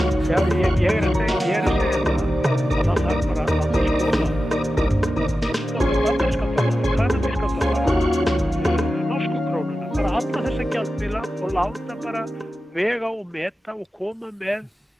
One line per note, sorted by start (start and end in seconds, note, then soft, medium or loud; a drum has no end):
0.00 0.35 C#2 loud
0.00 1.65 C#3 medium
0.00 1.65 D#3 medium
0.00 1.65 F#3 medium
0.00 1.61 A#3 medium
0.00 1.62 D#4 medium
0.00 1.65 D#4 medium
0.00 1.63 F4 medium
0.00 1.64 F#4 medium
0.00 1.14 C#5 medium
0.11 kick medium
0.11 shaker medium
0.25 shaker medium
0.37 0.62 D#2 loud
0.37 0.48 F4 medium
0.37 0.48 F#4 medium
0.37 0.49 C#5 medium
0.37 cross-stick medium
0.37 shaker medium
0.50 cross-stick loud
0.50 shaker medium
0.63 1.00 D#2 loud
0.63 0.74 F4 medium
0.63 0.74 F#4 medium
0.63 0.74 C#5 loud
0.63 kick loud
0.63 shaker medium
0.77 mid tom medium
0.77 shaker soft
0.89 cross-stick loud
0.89 shaker loud
1.02 1.14 C2 medium
1.02 1.13 F4 medium
1.02 1.13 F#4 medium
1.02 1.13 C#5 medium
1.02 shaker medium
1.15 1.28 A#4 medium
1.15 1.28 C#5 medium
1.15 1.39 A#5 medium
1.15 kick medium
1.15 shaker medium
1.28 1.39 F4 medium
1.28 1.39 F#4 medium
1.28 1.39 C#5 medium
1.28 1.41 D#5 medium
1.28 1.40 F#5 medium
1.28 snare medium
1.28 shaker medium
1.41 1.54 C#5 medium
1.41 1.54 F5 medium
1.41 1.53 F#5 medium
1.41 snare medium
1.41 open hi-hat medium
1.41 shaker loud
1.54 1.79 D#5 medium
1.54 1.79 F#5 medium
1.54 shaker medium
1.63 2.03 C2 loud
1.63 7.83 A#2 medium
1.63 5.77 D#3 medium
1.63 3.68 A#3 medium
1.63 7.83 A#3 medium
1.63 3.69 D4 medium
1.63 2.03 D#4 medium
1.63 3.70 D#4 medium
1.63 2.03 A#4 medium
1.63 5.77 D5 medium
1.63 kick loud
1.63 shaker medium
1.67 3.71 G4 medium
1.67 3.72 C5 medium
1.67 2.03 D5 loud
1.80 shaker medium
1.93 shaker loud
2.06 2.42 C2 loud
2.06 2.16 D#4 medium
2.06 2.16 A#4 medium
2.06 2.16 D5 medium
2.06 cross-stick medium
2.06 shaker soft
2.18 kick medium
2.18 shaker medium
2.44 2.81 C3 loud
2.44 2.55 D#4 medium
2.44 2.55 A#4 medium
2.44 2.55 D5 medium
2.44 cross-stick loud
2.44 shaker medium
2.57 shaker medium
2.70 2.81 D#4 loud
2.70 2.81 A#4 medium
2.70 2.81 D5 loud
2.70 kick loud
2.70 shaker medium
2.84 mid tom medium
2.84 shaker medium
2.96 3.44 C2 loud
2.96 cross-stick loud
2.96 shaker loud
3.09 3.19 D#4 medium
3.09 3.20 A#4 medium
3.09 3.20 D5 medium
3.09 shaker medium
3.22 kick loud
3.22 shaker medium
3.35 shaker medium
3.47 3.72 D#2 medium
3.47 3.59 D#4 medium
3.47 3.59 A#4 medium
3.47 3.59 D5 medium
3.47 cross-stick medium
3.47 shaker loud
3.61 shaker medium
3.70 4.10 C2 loud
3.70 5.75 A#3 medium
3.70 5.76 D4 medium
3.70 4.10 D#4 medium
3.70 5.77 D#4 medium
3.70 4.10 A#4 medium
3.70 kick loud
3.70 shaker medium
3.74 5.78 G4 medium
3.74 5.79 C5 medium
3.74 4.10 D5 loud
3.87 shaker medium
3.99 shaker loud
4.12 4.53 A#1 loud
4.12 4.23 D#4 medium
4.12 4.23 A#4 medium
4.12 4.23 D5 medium
4.12 cross-stick loud
4.12 snare medium
4.12 shaker soft
4.25 kick medium
4.25 shaker medium
4.51 4.75 C2 loud
4.51 4.62 D#4 medium
4.51 4.62 A#4 medium
4.51 4.62 D5 medium
4.51 cross-stick medium
4.51 shaker medium
4.64 shaker medium
4.77 5.14 C2 loud
4.77 4.88 D#4 loud
4.77 4.88 A#4 medium
4.77 4.88 D5 loud
4.77 kick loud
4.77 shaker medium
4.90 mid tom medium
4.90 shaker soft
5.03 cross-stick loud
5.03 shaker loud
5.16 5.28 G1 medium
5.16 5.26 D#4 medium
5.16 5.27 A#4 medium
5.16 5.27 D5 medium
5.16 shaker medium
5.29 kick medium
5.29 shaker medium
5.42 5.52 D#4 medium
5.42 5.52 A#4 medium
5.42 5.53 D5 medium
5.42 snare medium
5.42 shaker medium
5.54 cross-stick medium
5.54 snare medium
5.54 shaker medium
5.68 shaker medium
5.77 6.17 A#1 loud
5.77 7.85 G#3 medium
5.77 7.31 A#3 medium
5.77 7.32 C#4 medium
5.77 6.17 C#4 medium
5.77 9.90 C#4 medium
5.77 7.33 F4 medium
5.77 6.17 G#4 medium
5.77 kick loud
5.77 shaker medium
5.81 7.34 G#4 medium
5.81 6.17 C5 loud
5.81 7.35 C5 medium
5.94 shaker medium
6.06 shaker loud
6.19 6.56 A#1 loud
6.19 6.30 C#4 medium
6.19 6.30 G#4 medium
6.19 6.30 C5 medium
6.19 cross-stick medium
6.19 shaker soft
6.32 kick medium
6.32 shaker medium
6.58 6.95 A#2 loud
6.58 6.69 C#4 medium
6.58 6.69 G#4 medium
6.58 6.69 C5 medium
6.58 cross-stick loud
6.58 shaker medium
6.71 shaker medium
6.84 6.95 C#4 medium
6.84 6.95 G#4 medium
6.84 6.95 C5 loud
6.84 kick loud
6.84 shaker medium
6.97 mid tom medium
6.97 shaker soft
7.10 7.58 C2 medium
7.10 cross-stick loud
7.10 shaker loud
7.23 7.33 C#4 medium
7.23 7.33 G#4 medium
7.23 7.34 C5 medium
7.23 shaker medium
7.35 7.61 G#5 medium
7.35 7.60 C6 medium
7.35 kick medium
7.35 shaker medium
7.49 shaker medium
7.61 7.86 C#2 loud
7.61 7.72 C#4 medium
7.61 7.72 G#4 medium
7.61 7.73 C5 medium
7.61 7.74 F5 medium
7.61 7.74 G#5 medium
7.61 cross-stick loud
7.61 shaker loud
7.75 7.90 C#5 medium
7.75 8.00 F5 medium
7.75 shaker medium
7.84 8.24 D#2 loud
7.84 9.92 D#3 medium
7.84 9.92 F#3 medium
7.84 9.89 A#3 medium
7.84 9.90 D#4 medium
7.84 8.23 F4 loud
7.84 9.90 F4 medium
7.84 8.24 F#4 medium
7.84 8.24 C#5 loud
7.84 9.92 F5 medium
7.84 kick loud
7.84 shaker medium
7.90 9.91 F#4 medium
7.90 9.92 C#5 medium
8.01 shaker medium
8.13 shaker loud
8.26 8.63 C#2 medium
8.26 8.37 F4 medium
8.26 8.37 F#4 medium
8.26 8.37 C#5 medium
8.26 cross-stick medium
8.26 snare medium
8.26 shaker soft
8.39 kick medium
8.39 shaker medium
8.52 shaker medium
8.65 8.89 D#2 medium
8.65 8.76 F4 medium
8.65 8.76 F#4 medium
8.65 8.76 C#5 medium
8.65 cross-stick loud
8.65 shaker medium
8.78 cross-stick loud
8.78 shaker medium
9.91 14.04 D#3 medium
9.91 11.95 A#3 medium
9.91 14.04 C4 medium
9.91 11.96 D4 medium
9.91 11.97 D#4 medium
9.91 14.04 A#4 medium
9.91 11.99 D5 medium
9.91 kick loud
9.91 shaker medium
9.96 11.98 G4 medium
9.96 11.99 C5 medium
10.08 shaker medium
10.20 shaker loud
10.33 cross-stick medium
10.33 shaker soft
10.46 kick medium
10.46 shaker medium
10.72 cross-stick medium
10.72 shaker medium
10.85 shaker medium
10.98 kick loud
10.98 shaker medium
11.11 shaker soft
11.24 cross-stick loud
11.24 shaker loud
11.37 shaker medium
11.49 kick medium
11.49 shaker medium
11.63 shaker medium
11.75 cross-stick medium
11.75 shaker medium
11.89 shaker medium
11.98 14.02 A#3 medium
11.98 14.03 D4 medium
11.98 14.04 D#4 medium
11.98 14.06 G4 medium
11.98 shaker medium
12.03 14.05 G4 medium
12.03 14.06 A#4 medium
12.15 shaker medium
12.27 shaker loud
12.40 cross-stick medium
12.40 shaker soft
12.53 shaker medium
12.79 cross-stick medium
12.79 shaker medium
12.92 shaker medium
13.05 shaker medium
13.18 shaker soft
13.31 cross-stick loud
13.31 shaker medium
13.44 shaker medium
13.56 high tom medium
13.56 shaker medium
13.70 shaker soft
13.82 mid tom medium
13.82 shaker medium
13.96 floor tom medium
13.96 shaker medium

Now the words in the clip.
já, ég er segja, ég er að segja það að það þarf bara að láta skoða þetta. Bandaríska dollara, kanadíska dollara, e, norsku krónuna, bara alla þessa gjaldmiðla og láta bara vega og meta og koma með